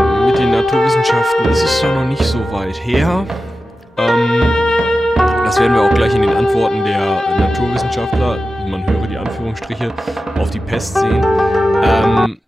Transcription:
Already playing: kamancheh G4, santur G4 A#4
0.34 tombak tek, frame drum
0.72 kamancheh A4, santur A4
1.09 santur A#4, kamancheh A#4
1.44 frame drum, tombak dum
1.64 kamancheh C5, tombak ka
1.83 tombak tek, frame drum
2.19 tombak dum, frame drum
2.39 tombak ka
2.94 tombak dum, frame drum
3.30 tombak tek, frame drum
3.98 kamancheh C5
4.07 kamancheh A#4, santur A#4
4.42 frame drum, tombak dum
4.61 tombak ka
4.79 tombak tek, frame drum
5.16 kamancheh F#4, santur F#4, tombak dum, frame drum
5.26 kamancheh G4
5.33 kamancheh F#4, tombak ka
5.55 kamancheh G4, santur G4
5.90 tombak dum, frame drum
6.28 tombak tek, frame drum
7.39 tombak dum, frame drum
7.58 tombak ka
7.76 tombak tek, frame drum
8.13 frame drum, tombak dum
8.50 tombak ka
8.69 tombak ka
8.88 frame drum, tombak dum
9.25 tombak tek, frame drum
9.62 tombak tek
9.72 tombak ka
9.81 tombak tek
9.90 tombak ka
9.98 tombak tek
10.08 tombak ka
10.17 tombak tek
10.27 tombak ka
10.36 cello section G2, tombak dum, frame drum
10.56 tombak ka
10.74 tombak tek, frame drum
10.95 santur G4
11.10 frame drum, tombak dum
11.23 santur A4
11.39 santur G4
11.54 santur A4
11.74 santur A#4
11.86 santur A4, frame drum, tombak dum
12.03 santur G4
12.17 santur F#4

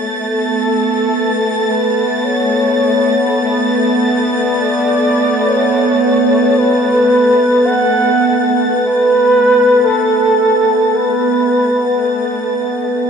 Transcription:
Already playing: violin section A3 A6, synth drone B3
0.08 flugelhorn A4
1.71 flugelhorn B4
2.25 flugelhorn C#5
4.41 flugelhorn D5
5.47 flugelhorn C#5
6.59 flugelhorn B4
7.66 flugelhorn F#5
8.77 flugelhorn B4
9.85 flugelhorn A4
10.96 flugelhorn B4

